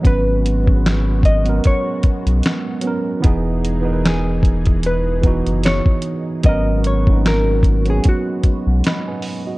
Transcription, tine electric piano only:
0.01 F#3 B3
0.05 C#4 B4
0.64 F#3 B3 C#4
0.70 G#4
0.76 B4
1.44 F#3 B3 C#4
1.49 A#4
2.81 F#3 B3 C#4
2.87 A#4
3.20 E3 B3 D#4
3.26 G#4
3.81 E3 B3 D#4
3.87 A#4
3.93 B4
5.22 E3 B3 D#4
5.27 F#4
6.43 F#3 B3 C#4
6.49 A#4
7.06 F#3 A#3 C#4
7.12 B3 D#4
7.85 F#3 B3 C#4
7.91 C#5
8.86 D#5 B5
9.08 B4 G#5
9.47 F#4 D#5

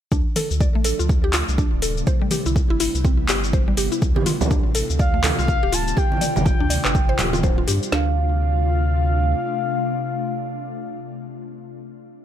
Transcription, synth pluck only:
0.12 D4
0.36 A4
0.61 D5
0.75 A3
0.85 A4
0.99 F4
1.24 G4
1.34 F4
1.58 D4
1.82 A4
2.07 C5
2.22 G3
2.31 G4
2.46 E4
2.70 E4
2.80 E4
3.05 C4
3.29 G4
3.53 C5
3.68 G3
3.77 G4
3.92 E4
4.16 G4
4.26 F4
4.51 D4
4.75 A4
4.99 D5
5.14 A3
5.24 A4
5.39 F4
5.63 G4
5.72 F4
5.97 G4
6.21 D5
6.46 G5
6.60 D4
6.70 D5
6.85 B4
7.09 C5
7.19 G4
7.33 F4
7.43 C5
7.58 F4
7.68 G4
7.92 D4

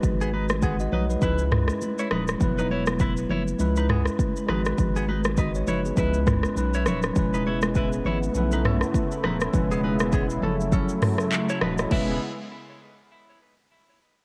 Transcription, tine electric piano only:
Already playing: G#3 D#4 F#4 B4
0.63 F#5
0.80 F#4 D#5
0.92 C#5
1.10 D#4 B4
1.19 G#3 C#4 E4
1.24 B4
2.38 F#3 B3 E4
2.43 B4
3.59 G#3 C#4 E4 B4
4.46 G#3 D#4 F#4
4.51 B4
5.38 F#4 D#5
5.55 C#5
5.67 D#4 B4
5.85 B3 G#4
5.96 G#3 C#4 E4 B4
6.55 F#3 C#4 D#4 B4
7.13 G#3 C#4 E4
7.18 B4
8.32 A3 C#4 E4
8.37 B4
9.53 G#3 C#4 E4 B4
10.40 F#3 C#4 E4
10.45 A4
11.49 E4 C#5
11.62 F#4 D#5
11.79 E4 C#5
11.91 G#3 C#4 E4 B4

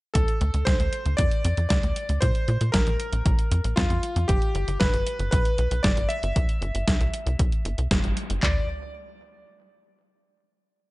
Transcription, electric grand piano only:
0.14 A4
0.65 C5
1.17 D5
1.69 D5
2.21 C5
2.72 A#4
3.76 F4
4.28 G4
4.80 B4
5.31 B4
5.83 D5
6.09 E5
8.43 D5

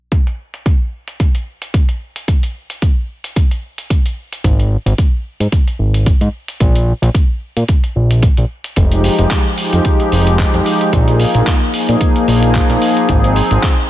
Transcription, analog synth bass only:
4.44 G#1
4.86 G#1
5.40 G#2
5.79 G#1
6.21 G#2
6.61 A#1
7.02 A#1
7.57 A#2
7.96 A#1
8.38 A#1
8.77 F1
9.19 F1
9.73 F2
10.12 F1
10.54 F2
10.93 A#1
11.35 A#1
11.89 A#2
12.28 A#1
12.70 A#2
13.09 G#1
13.51 G#1

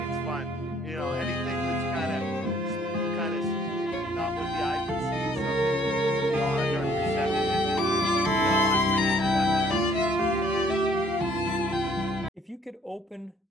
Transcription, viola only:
Already playing: G#3
0.98 C4
2.45 F4
4.89 A4
5.37 A#4
6.82 A4
7.78 G4
8.02 F4
8.26 E4
8.74 E4
9.71 F4
10.20 G4
11.21 F4
12.23 E4

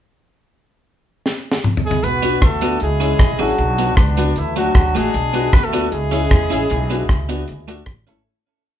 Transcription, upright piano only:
2.23 B3 D4 F#4
2.62 B3 D4 F#4
3.01 C#4 E4 G#4
3.39 C#4 E4 G#4
3.78 B3 D4 F#4
4.17 B3 D4 F#4
4.57 A3 D4 F#4
4.95 A3 D4 F#4
5.34 B3 D4 F#4
5.73 B3 D4 F#4
6.12 C#4 E4 G#4
6.51 C#4 E4 G#4
6.91 B3 D4 F#4
7.29 B3 D4 F#4
7.68 A3 D4 F#4
8.07 A3 C#4 E4

